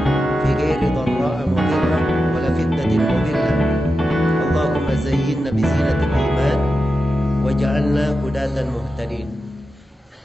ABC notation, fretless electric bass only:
X:1
M:4/4
L:1/16
Q:"Swing 16ths" 1/4=118
K:C#phr
V:1 name="Fretless electric bass" clef=bass
C,2 z C,, z2 B,,, z B,,2 z F,,2 z E,,2 | E,,2 z E,,3 A,,2 B,,, z2 D,,3 E,,2 | E,2 z E,, z2 D,, z C,2 z A,, E,,2 D,,2 | C,,16- |
C,,16 |]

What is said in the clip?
في غير ضراء مضرة ولا فتنة مضلة اللهم زينا بزينة الإيمان وجعلنا هداة مهتدين